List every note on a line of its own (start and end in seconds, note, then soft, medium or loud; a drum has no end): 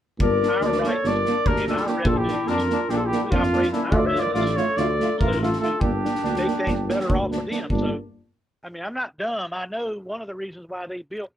0.19 0.43 G1 loud
0.19 0.29 A#3 medium
0.19 0.30 D4 soft
0.19 0.61 A#4 loud
0.19 0.60 D5 medium
0.19 kick medium
0.42 0.50 A#3 soft
0.42 0.51 D4 medium
0.42 snare soft
0.61 0.84 D2 medium
0.61 0.71 A#3 soft
0.61 0.72 D4 medium
0.61 0.89 D5 medium
0.61 snare soft
0.65 0.88 A#4 medium
0.72 snare soft
0.84 0.93 A#3 medium
0.84 0.94 D4 medium
0.84 1.09 A4 medium
0.84 1.09 C#5 medium
0.84 snare soft
1.04 1.27 G1 medium
1.04 1.14 A#3 medium
1.04 1.14 D4 medium
1.04 1.50 A#4 medium
1.04 1.49 D5 loud
1.04 snare soft
1.26 1.34 A#3 medium
1.26 1.37 D4 medium
1.26 snare soft
1.46 1.78 D2 medium
1.46 1.55 A#3 medium
1.46 1.57 D4 medium
1.46 1.69 G4 medium
1.46 1.67 A#4 medium
1.46 kick medium
1.56 snare soft
1.67 1.75 A#3 medium
1.67 1.76 D4 medium
1.67 1.90 F4 medium
1.67 1.87 A4 medium
1.67 snare soft
1.77 snare soft
1.86 1.95 A#3 medium
1.86 1.95 D4 medium
1.86 2.06 E4 medium
1.86 2.05 G4 medium
1.86 snare soft
2.05 2.28 A#1 loud
2.05 2.15 A#3 medium
2.05 2.16 D4 medium
2.05 2.19 F4 medium
2.05 2.19 A4 medium
2.05 kick medium
2.17 2.51 E4 medium
2.17 2.49 G4 medium
2.27 2.35 A#3 medium
2.27 2.37 D4 soft
2.27 snare soft
2.45 2.71 F2 medium
2.45 2.55 A#3 medium
2.45 2.93 F4 medium
2.45 2.91 A#4 medium
2.45 snare soft
2.50 2.59 D4 medium
2.59 snare soft
2.69 2.77 A#3 medium
2.69 2.80 D4 medium
2.69 snare soft
2.89 3.13 A#1 medium
2.89 2.99 A#3 medium
2.89 3.00 D4 medium
2.89 2.97 G4 medium
2.89 snare soft
2.96 3.08 F4 medium
2.96 3.07 A4 medium
3.06 3.25 E4 medium
3.06 3.24 G4 medium
3.12 3.21 A#3 medium
3.12 3.21 D4 medium
3.12 snare soft
3.24 3.34 E4 medium
3.24 3.33 G4 medium
3.31 3.66 F2 medium
3.31 3.41 A#3 medium
3.31 3.72 D4 medium
3.31 3.41 D4 medium
3.31 3.71 F4 medium
3.31 kick medium
3.43 snare soft
3.53 3.62 A#3 medium
3.53 3.61 D4 medium
3.53 snare soft
3.63 snare soft
3.72 3.81 A#3 medium
3.72 3.93 C#4 medium
3.72 3.80 D4 medium
3.72 3.93 E4 medium
3.72 snare soft
3.91 4.15 D2 loud
3.91 4.02 A3 medium
3.91 4.01 F4 medium
3.91 4.08 A4 medium
3.91 4.08 D5 medium
3.91 kick medium
4.06 4.24 C#5 medium
4.06 4.21 E5 medium
4.15 4.23 A3 soft
4.15 4.24 F4 medium
4.15 snare soft
4.19 4.36 A#4 medium
4.19 4.33 D5 loud
4.33 4.58 A1 medium
4.33 4.44 A3 medium
4.33 4.44 F4 medium
4.33 4.59 A4 medium
4.33 4.58 D5 medium
4.33 snare soft
4.46 snare soft
4.56 4.66 A3 medium
4.56 4.65 F4 medium
4.56 4.78 A4 medium
4.56 4.79 C#5 medium
4.56 snare soft
4.77 5.01 D2 medium
4.77 4.86 A3 medium
4.77 4.88 F4 medium
4.77 5.21 A4 medium
4.77 5.18 D5 medium
4.77 snare soft
5.00 5.08 A3 medium
5.00 5.10 F4 soft
5.00 snare soft
5.19 5.55 A1 medium
5.19 5.28 A3 medium
5.19 5.41 F4 medium
5.19 5.30 F4 medium
5.19 5.40 A#4 medium
5.19 kick medium
5.32 snare soft
5.41 5.49 A3 medium
5.41 5.50 F4 medium
5.41 5.61 F4 medium
5.41 5.59 A4 medium
5.41 snare soft
5.53 snare soft
5.59 5.68 A3 medium
5.59 5.69 F4 medium
5.59 5.84 F4 medium
5.59 5.82 A4 medium
5.59 snare soft
5.80 6.05 G1 medium
5.80 5.90 A#3 medium
5.80 5.90 D4 medium
5.80 7.32 D4 medium
5.80 7.31 G4 medium
5.80 kick medium
6.04 6.12 A#3 soft
6.04 6.12 D4 soft
6.04 snare soft
6.15 snare soft
6.23 6.47 D2 medium
6.23 6.32 A#3 soft
6.23 6.33 D4 medium
6.23 snare soft
6.36 snare soft
6.46 6.54 A#3 medium
6.46 6.54 D4 medium
6.46 snare soft
6.65 6.90 G1 medium
6.65 6.76 A#3 medium
6.65 6.75 D4 medium
6.65 kick soft
6.65 snare soft
6.89 6.97 A#3 medium
6.89 6.97 D4 soft
6.89 snare soft
7.00 snare soft
7.08 7.43 D2 medium
7.08 7.17 A#3 medium
7.08 7.17 D4 soft
7.08 kick medium
7.30 7.38 A#3 soft
7.30 7.39 D4 medium
7.30 snare soft
7.50 7.58 A#3 soft
7.50 7.59 D4 soft
7.50 snare soft
7.70 7.91 G1 medium
7.70 7.92 A#3 medium
7.70 7.91 D4 soft
7.70 kick medium